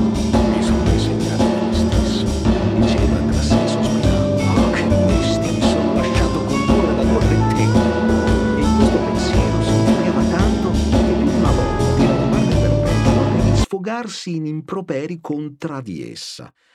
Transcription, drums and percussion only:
0.14 closed hi-hat medium
0.33 kick medium
0.33 snare loud
0.33 closed hi-hat medium
0.67 closed hi-hat medium
0.86 kick loud
0.86 closed hi-hat medium
1.20 closed hi-hat medium
1.39 snare loud
1.39 closed hi-hat medium
1.72 closed hi-hat medium
1.92 kick loud
1.92 closed hi-hat medium
2.26 closed hi-hat medium
2.45 kick medium
2.45 snare medium
2.63 mid tom medium
2.81 snare loud
2.98 kick loud
2.98 closed hi-hat medium
3.32 closed hi-hat medium
3.51 snare medium
3.51 closed hi-hat medium
3.85 closed hi-hat medium
4.03 kick loud
4.03 closed hi-hat medium
4.37 closed hi-hat medium
4.56 kick medium
4.56 snare loud
4.56 closed hi-hat medium
4.90 closed hi-hat medium
5.09 kick loud
5.09 closed hi-hat medium
5.42 closed hi-hat medium
5.62 snare loud
5.62 closed hi-hat medium
5.96 closed hi-hat medium
6.15 kick loud
6.15 closed hi-hat medium
6.49 closed hi-hat medium
6.68 kick medium
6.68 snare loud
6.68 closed hi-hat medium
7.02 closed hi-hat soft
7.21 kick loud
7.21 closed hi-hat medium
7.55 closed hi-hat medium
7.74 snare loud
7.74 closed hi-hat medium
8.08 closed hi-hat medium
8.27 kick loud
8.27 closed hi-hat medium
8.61 closed hi-hat medium
8.80 kick medium
8.80 snare loud
8.80 closed hi-hat medium
9.15 snare soft
9.15 closed hi-hat medium
9.33 kick loud
9.33 closed hi-hat medium
9.68 closed hi-hat medium
9.86 snare medium
9.86 closed hi-hat medium
10.20 closed hi-hat medium
10.39 kick loud
10.39 closed hi-hat medium
10.74 closed hi-hat medium
10.92 kick medium
10.92 snare loud
10.92 closed hi-hat medium
11.27 snare soft
11.27 closed hi-hat medium
11.45 kick medium
11.45 closed hi-hat medium
11.79 closed hi-hat medium
11.99 snare loud
11.99 closed hi-hat medium
12.33 closed hi-hat medium
12.52 kick loud
12.52 closed hi-hat medium
12.86 closed hi-hat medium
13.05 kick medium
13.05 snare loud
13.05 closed hi-hat medium
13.39 snare soft
13.39 closed hi-hat medium
13.58 kick medium
13.58 closed hi-hat medium

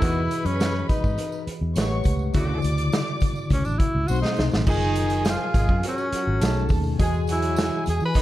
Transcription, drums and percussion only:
0.02 kick loud
0.02 closed hi-hat loud
0.02 tambourine medium
0.31 closed hi-hat medium
0.31 tambourine soft
0.46 closed hi-hat soft
0.60 snare loud
0.60 closed hi-hat medium
0.60 tambourine medium
0.89 kick loud
0.89 closed hi-hat medium
0.89 tambourine soft
1.04 kick medium
1.04 tambourine soft
1.18 closed hi-hat medium
1.18 tambourine soft
1.32 tambourine soft
1.47 closed hi-hat medium
1.76 snare loud
1.76 closed hi-hat medium
1.76 tambourine medium
2.04 kick medium
2.04 closed hi-hat medium
2.04 tambourine soft
2.19 tambourine soft
2.34 kick loud
2.34 closed hi-hat medium
2.34 tambourine medium
2.62 closed hi-hat medium
2.62 tambourine medium
2.78 closed hi-hat soft
2.78 tambourine soft
2.92 snare loud
2.92 closed hi-hat medium
2.92 tambourine medium
3.20 kick medium
3.20 closed hi-hat medium
3.20 tambourine soft
3.36 tambourine soft
3.50 kick medium
3.50 closed hi-hat medium
3.50 tambourine soft
3.65 tambourine soft
3.80 kick medium
3.80 closed hi-hat medium
4.08 tambourine medium
4.25 snare medium
4.37 snare medium
4.37 tambourine soft
4.52 snare medium
4.52 tambourine soft
4.66 kick loud
4.66 crash loud
4.66 tambourine medium
4.82 tambourine soft
4.96 closed hi-hat medium
4.96 tambourine soft
5.10 closed hi-hat soft
5.10 tambourine soft
5.25 snare loud
5.25 closed hi-hat medium
5.25 tambourine medium
5.54 kick loud
5.54 closed hi-hat medium
5.54 tambourine soft
5.69 kick medium
5.83 closed hi-hat medium
5.83 tambourine soft
5.98 tambourine soft
6.12 closed hi-hat medium
6.41 snare loud
6.41 closed hi-hat medium
6.41 tambourine medium
6.69 kick loud
6.69 open hi-hat soft
6.69 tambourine soft
6.84 tambourine soft
6.99 kick loud
6.99 closed hi-hat loud
6.99 tambourine medium
7.14 tambourine soft
7.27 closed hi-hat medium
7.27 tambourine medium
7.42 closed hi-hat medium
7.56 snare loud
7.56 closed hi-hat medium
7.56 tambourine medium
7.86 closed hi-hat medium
7.86 tambourine medium
8.00 tambourine soft
8.14 kick medium
8.14 closed hi-hat medium
8.14 tambourine soft

